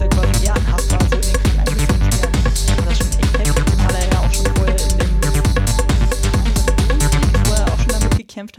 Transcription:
Already playing: G4 D5 A#5
0.01 G1
0.11 G2, kick, closed hi-hat, tambourine
0.23 G2, cross-stick, closed hi-hat
0.28 A5
0.34 G1 A#2, open hi-hat, tambourine
0.45 G1, closed hi-hat
0.56 G2, kick, cross-stick, snare, closed hi-hat, tambourine
0.68 A#2
0.78 G1, cross-stick, open hi-hat, tambourine
0.90 G1 G2, closed hi-hat
1.00 G2, kick, closed hi-hat, tambourine
1.12 A#3, cross-stick, snare
1.22 G1, open hi-hat, tambourine
1.34 G1, cross-stick, closed hi-hat
1.45 F#2, kick, snare, closed hi-hat, tambourine
1.66 G1 D3, cross-stick, open hi-hat, tambourine
1.78 G1 D3, snare, open hi-hat
1.89 G2, kick, cross-stick, closed hi-hat, tambourine
2.01 G2
2.11 G1 A#2, open hi-hat, tambourine
2.23 G1, cross-stick, closed hi-hat
2.34 G2, kick, snare, closed hi-hat, open hi-hat
2.45 A#2, cross-stick
2.55 G1, open hi-hat, tambourine
2.68 G1 G2, snare, closed hi-hat
2.78 G2, kick, cross-stick, closed hi-hat, tambourine
2.89 A#3, snare
3.00 G1, kick, cross-stick, open hi-hat, tambourine
3.12 G1, closed hi-hat
3.23 F#2, kick, snare, closed hi-hat, tambourine
3.34 cross-stick, snare
3.45 G1 D3, open hi-hat, tambourine
3.56 G1 D3, cross-stick, snare, closed hi-hat
3.67 G2, kick, closed hi-hat, tambourine
3.78 G2, closed hi-hat
3.89 G1 A#2, cross-stick, open hi-hat, tambourine
4.01 G1, snare, closed hi-hat
4.11 G2, kick, cross-stick, snare, closed hi-hat, tambourine
4.23 A#2
4.33 G1, open hi-hat, tambourine
4.45 G1 G2, cross-stick, closed hi-hat
4.56 G2, kick, closed hi-hat, tambourine
4.67 A#3, cross-stick, snare
4.78 G1, open hi-hat, tambourine
4.90 G1, closed hi-hat
5.00 F#2, kick, cross-stick, snare, closed hi-hat, tambourine
5.22 G1 D3, cross-stick, open hi-hat, tambourine
5.34 G1 D3, open hi-hat
5.45 G2, kick, closed hi-hat, tambourine
5.56 G2, cross-stick
5.67 G1 A#2, open hi-hat, tambourine
5.79 G1, cross-stick, closed hi-hat
5.89 G2, kick, snare, closed hi-hat, open hi-hat
6.01 A#2
6.12 G1, cross-stick, open hi-hat, tambourine
6.23 G1 G2, snare, closed hi-hat
6.34 G2, kick, cross-stick, closed hi-hat, tambourine
6.45 A#3, snare
6.56 G1, kick, open hi-hat, tambourine
6.68 G1, cross-stick, closed hi-hat
6.78 F#2, kick, snare, closed hi-hat, tambourine
6.89 cross-stick, snare
7.00 G1 D3, open hi-hat, tambourine
7.12 G1 D3, snare, closed hi-hat
7.23 G2, kick, closed hi-hat, tambourine
7.34 G2, cross-stick, closed hi-hat
7.39 D6
7.45 G1 A#2, open hi-hat, tambourine
7.56 G1, closed hi-hat
7.67 G2, kick, cross-stick, snare, closed hi-hat, tambourine
7.79 A#2
7.89 G1, cross-stick, open hi-hat, tambourine
8.01 G1 G2, closed hi-hat
8.11 G2, kick, closed hi-hat, tambourine

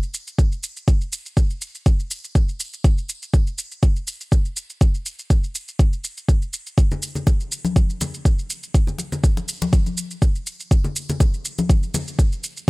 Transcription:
0.03 shaker
0.14 shaker
0.27 shaker
0.38 kick, shaker
0.52 shaker
0.63 shaker
0.77 shaker
0.88 kick, shaker
1.01 shaker
1.12 shaker
1.26 shaker
1.37 kick, shaker
1.50 shaker
1.62 shaker
1.75 shaker
1.86 kick, shaker
2.00 shaker
2.11 shaker
2.24 shaker
2.35 kick, shaker
2.49 shaker
2.60 shaker
2.73 shaker
2.84 kick, shaker
2.98 shaker
3.09 shaker
3.22 shaker
3.34 kick, shaker
3.47 shaker
3.58 shaker
3.72 shaker
3.83 kick, shaker
3.96 shaker
4.07 shaker
4.21 shaker
4.32 kick, shaker
4.45 shaker
4.57 shaker
4.70 shaker
4.81 kick, shaker
4.95 shaker
5.06 shaker
5.19 shaker
5.30 kick, shaker
5.44 shaker
5.55 shaker
5.68 shaker
5.79 kick, shaker
5.93 shaker
6.04 shaker
6.17 shaker
6.28 kick, shaker
6.42 shaker
6.53 shaker
6.67 shaker
6.78 kick, shaker
6.91 low conga, shaker
7.02 shaker
7.15 low conga, shaker
7.27 kick, muted conga, shaker
7.40 shaker
7.52 shaker
7.65 high conga, shaker
7.76 kick, shaker
7.90 shaker
8.01 muted conga, low conga, shaker
8.14 shaker
8.25 kick, shaker
8.39 shaker
8.50 shaker
8.63 shaker
8.74 kick, shaker
8.87 low conga, shaker
8.98 muted conga, shaker
9.12 low conga, shaker
9.24 kick, shaker
9.37 muted conga, shaker
9.48 shaker
9.62 muted conga, high conga, shaker
9.73 kick, shaker
9.86 high conga, shaker
9.97 shaker
10.11 shaker
10.22 kick, shaker
10.35 shaker
10.47 shaker
10.60 shaker
10.71 kick, shaker
10.84 low conga, shaker
10.96 shaker
11.09 low conga, shaker
11.20 kick, muted conga, shaker
11.34 shaker
11.45 shaker
11.58 high conga, shaker
11.70 kick, shaker
11.83 shaker
11.94 muted conga, low conga, shaker
12.08 shaker
12.19 kick, shaker
12.32 shaker
12.44 shaker
12.57 shaker

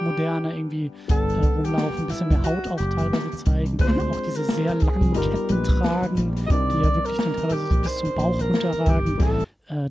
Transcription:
Already playing: G3 B3 D4 G4 B4 F#5
1.08 G1 G3 B3 D4 A4 F#5, kick, closed hi-hat, shaker
1.13 B4
1.29 closed hi-hat, high conga, shaker
1.42 kick, closed hi-hat, shaker
1.64 G4, closed hi-hat, shaker
1.78 snare, shaker
1.97 closed hi-hat, high conga, shaker
2.09 E4, closed hi-hat, low conga, shaker
2.30 F#1, kick, closed hi-hat, shaker
2.44 F#4, closed hi-hat, shaker
2.64 muted fretless electric bass stroke, closed hi-hat, shaker
2.75 F#4 G4, closed hi-hat
2.79 F#1, shaker
2.98 closed hi-hat, high conga, shaker
3.13 snare, shaker
3.32 closed hi-hat, high conga, shaker
3.46 C2, kick, closed hi-hat, low conga, shaker
3.66 closed hi-hat, shaker
3.79 D2 G#3 C4 D4 F4 C5, kick, closed hi-hat, shaker
3.83 C5
4.00 closed hi-hat, high conga, shaker
4.13 closed hi-hat, shaker
4.35 A#4, closed hi-hat, shaker
4.49 snare, shaker
4.67 closed hi-hat, high conga, shaker
4.80 G#4, kick, closed hi-hat, low conga, shaker
5.01 C2, kick, closed hi-hat, shaker
5.12 G1 G3 A#3 D#4 F4, closed hi-hat, shaker
5.17 B3 G4 A#4
5.35 muted fretless electric bass stroke, closed hi-hat, shaker
5.49 A#1 B4, closed hi-hat, shaker
5.69 kick, closed hi-hat, high conga, shaker
5.83 snare, shaker
6.03 closed hi-hat, high conga, shaker
6.15 A#1, closed hi-hat, low conga, shaker
6.37 closed hi-hat, shaker
6.46 C2 G3 C4 D#5, kick, closed hi-hat
6.50 D4 D#4 A#4 D5, shaker
6.70 closed hi-hat, high conga, shaker
6.83 kick, closed hi-hat, shaker
7.04 A#4, closed hi-hat, shaker
7.17 snare, shaker
7.37 closed hi-hat, high conga, shaker
7.49 G4, closed hi-hat, low conga, shaker
7.71 A#1, kick, closed hi-hat, shaker
7.84 C5, closed hi-hat, shaker
8.05 muted fretless electric bass stroke, closed hi-hat, shaker
8.19 A#1, closed hi-hat, shaker
8.39 A#4, closed hi-hat, high conga, shaker
8.53 snare, shaker
8.72 closed hi-hat, high conga, shaker
8.86 G1 G4, kick, closed hi-hat, low conga, shaker
9.06 closed hi-hat, shaker
9.18 A1 G3 A3 C4 E4, kick, closed hi-hat, shaker
9.22 A4
9.39 closed hi-hat, high conga, shaker

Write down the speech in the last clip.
moderner irgendwie äh, rumlaufen, ein bisschen mehr Haut auch teilweise zeigen, auch diese sehr langen Ketten tragen, die ja wirklich dann teilweise so bis zum Bauch runterragen. Äh,